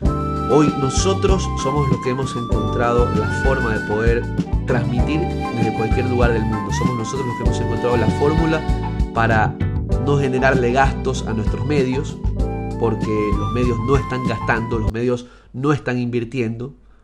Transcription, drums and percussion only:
0.05 kick, closed hi-hat, muted conga, low conga
0.20 closed hi-hat
0.36 closed hi-hat
0.50 closed hi-hat
0.68 snare, high conga
0.83 closed hi-hat, low conga
0.97 kick, closed hi-hat, high conga
1.13 closed hi-hat
1.28 kick, closed hi-hat, muted conga, high conga
1.44 closed hi-hat
1.60 closed hi-hat, high conga
1.76 closed hi-hat
1.91 snare, muted conga, high conga
2.06 closed hi-hat
2.22 open hi-hat, muted conga, high conga, low conga
2.37 closed hi-hat
2.52 kick, closed hi-hat, muted conga, low conga
2.67 closed hi-hat
2.83 closed hi-hat, muted conga
2.98 kick, closed hi-hat
3.15 snare, muted conga, high conga
3.30 low conga
3.44 kick, closed hi-hat, high conga
3.61 closed hi-hat
3.75 closed hi-hat, muted conga, high conga
3.91 closed hi-hat
4.07 kick, closed hi-hat, muted conga, high conga
4.23 closed hi-hat
4.38 snare, muted conga, high conga
4.53 kick, closed hi-hat
4.69 closed hi-hat, muted conga, high conga, low conga
4.84 closed hi-hat
4.99 kick, closed hi-hat, muted conga, low conga
5.14 closed hi-hat
5.30 closed hi-hat, muted conga
5.44 closed hi-hat
5.62 snare, muted conga, high conga
5.77 low conga
5.91 kick, closed hi-hat, muted conga, high conga
6.07 closed hi-hat
6.21 kick, closed hi-hat, muted conga, high conga
6.37 closed hi-hat
6.53 closed hi-hat, high conga
6.69 closed hi-hat
6.84 snare, muted conga, high conga
6.99 closed hi-hat
7.15 closed hi-hat, muted conga, high conga, low conga
7.30 closed hi-hat
7.46 kick, closed hi-hat, muted conga, low conga
7.61 closed hi-hat
7.77 closed hi-hat, muted conga
7.91 closed hi-hat
8.08 snare, high conga
8.24 low conga
8.37 kick, closed hi-hat, high conga
8.53 closed hi-hat
8.68 kick, closed hi-hat, muted conga, high conga
9.00 kick, closed hi-hat, high conga
9.16 closed hi-hat
9.31 snare, muted conga, high conga
9.46 high tom
9.61 mid tom, muted conga, high conga, low conga
9.76 floor tom
9.92 kick, closed hi-hat
10.23 closed hi-hat, muted conga
10.53 snare, closed hi-hat, high conga
10.70 low conga
10.84 kick, closed hi-hat, muted conga, high conga
11.15 closed hi-hat, high conga
11.47 kick, closed hi-hat, high conga
11.77 snare, closed hi-hat, muted conga, high conga
12.09 closed hi-hat, muted conga, high conga, low conga
12.24 kick, snare
12.39 kick, closed hi-hat, muted conga
12.71 closed hi-hat
13.01 snare, closed hi-hat, high conga
13.18 low conga
13.32 kick, closed hi-hat, muted conga, high conga
13.62 kick, closed hi-hat, muted conga, high conga
13.94 kick, closed hi-hat, muted conga, high conga
14.25 snare, closed hi-hat, muted conga, high conga
14.56 closed hi-hat, muted conga, high conga, low conga

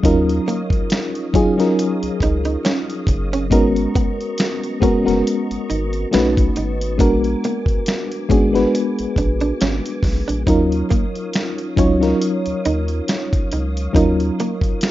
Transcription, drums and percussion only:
0.04 kick, closed hi-hat
0.29 closed hi-hat
0.49 closed hi-hat
0.70 kick, closed hi-hat
0.90 finger snap, snare, closed hi-hat
1.15 closed hi-hat
1.34 kick, closed hi-hat
1.60 snare, closed hi-hat
1.79 closed hi-hat
2.03 closed hi-hat
2.20 kick, closed hi-hat
2.45 closed hi-hat
2.65 finger snap, snare, closed hi-hat
2.90 closed hi-hat
3.07 kick, closed hi-hat
3.33 closed hi-hat
3.51 kick, closed hi-hat
3.76 closed hi-hat
3.95 kick, closed hi-hat
4.21 closed hi-hat
4.38 finger snap, snare, closed hi-hat
4.64 closed hi-hat
4.82 kick, closed hi-hat
5.08 snare, closed hi-hat
5.27 closed hi-hat
5.51 closed hi-hat
5.70 closed hi-hat
5.93 closed hi-hat
6.13 finger snap, snare, closed hi-hat
6.37 kick, closed hi-hat
6.56 closed hi-hat
6.81 closed hi-hat
6.99 kick, closed hi-hat
7.24 closed hi-hat
7.44 closed hi-hat
7.66 kick, closed hi-hat
7.86 finger snap, snare, closed hi-hat
8.12 closed hi-hat
8.30 kick, closed hi-hat
8.55 snare, closed hi-hat
8.75 closed hi-hat
8.99 closed hi-hat
9.16 kick, closed hi-hat
9.41 closed hi-hat
9.61 finger snap, snare, closed hi-hat
9.86 closed hi-hat
10.03 kick, snare, open hi-hat
10.29 closed hi-hat
10.47 kick, closed hi-hat
10.72 closed hi-hat
10.91 kick, closed hi-hat
11.15 closed hi-hat
11.33 finger snap, snare, closed hi-hat
11.58 closed hi-hat
11.77 kick, closed hi-hat
12.03 snare, closed hi-hat
12.22 closed hi-hat
12.46 closed hi-hat
12.65 closed hi-hat
12.88 closed hi-hat
13.08 finger snap, snare, closed hi-hat
13.33 kick, closed hi-hat
13.52 closed hi-hat
13.77 closed hi-hat
13.95 kick, closed hi-hat
14.20 closed hi-hat
14.40 closed hi-hat
14.61 kick, closed hi-hat
14.81 finger snap, snare, closed hi-hat

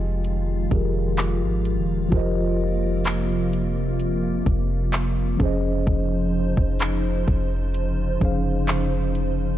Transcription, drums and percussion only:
0.24 closed hi-hat
0.71 kick, closed hi-hat
1.18 clap, closed hi-hat
1.65 closed hi-hat
2.12 kick, closed hi-hat
3.05 clap, closed hi-hat
3.53 closed hi-hat
3.99 closed hi-hat
4.46 kick, closed hi-hat
4.93 clap, closed hi-hat
5.40 kick, closed hi-hat
5.87 kick, closed hi-hat
6.57 kick
6.79 clap, closed hi-hat
7.28 kick, closed hi-hat
7.74 closed hi-hat
8.21 kick, closed hi-hat
8.68 clap, closed hi-hat
9.15 closed hi-hat

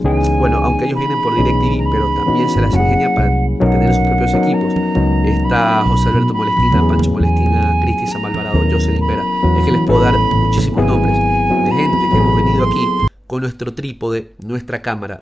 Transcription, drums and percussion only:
3.61 muted conga
3.88 high conga
4.05 muted conga
4.76 high conga
4.95 muted conga
5.40 muted conga
6.29 muted conga
6.57 high conga
6.72 muted conga, low conga
6.99 high conga, low conga
7.46 high conga
7.62 muted conga
8.08 muted conga
8.34 high conga
8.96 muted conga
9.87 muted conga
10.14 high conga
10.31 muted conga, low conga
10.58 high conga, low conga
11.03 high conga
11.21 muted conga
11.66 muted conga
11.93 high conga
12.11 muted conga
12.56 muted conga
13.00 muted conga

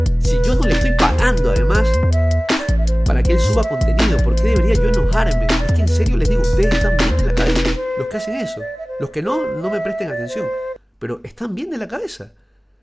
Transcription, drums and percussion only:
0.06 closed hi-hat
0.25 closed hi-hat
0.44 open hi-hat
0.63 closed hi-hat
0.72 snare
0.81 closed hi-hat
1.00 snare, clap, closed hi-hat
1.19 closed hi-hat
1.37 closed hi-hat
1.56 closed hi-hat
1.75 closed hi-hat
1.94 closed hi-hat
2.13 closed hi-hat
2.31 closed hi-hat
2.50 snare, clap, closed hi-hat
2.69 closed hi-hat
2.87 closed hi-hat
3.06 closed hi-hat
3.25 closed hi-hat
3.44 closed hi-hat, open hi-hat
3.53 closed hi-hat
3.63 closed hi-hat
3.81 closed hi-hat
4.00 snare, clap, closed hi-hat
4.19 closed hi-hat
4.38 closed hi-hat
4.56 closed hi-hat
4.75 closed hi-hat
4.94 closed hi-hat
5.13 closed hi-hat
5.31 closed hi-hat
5.50 snare, clap, closed hi-hat
5.69 closed hi-hat
5.87 closed hi-hat
6.06 closed hi-hat
6.25 closed hi-hat
6.44 open hi-hat
6.63 closed hi-hat
6.72 snare
6.81 closed hi-hat
7.00 snare, clap, closed hi-hat
7.19 closed hi-hat
7.37 snare, closed hi-hat
7.47 snare
7.56 snare, closed hi-hat
7.65 snare

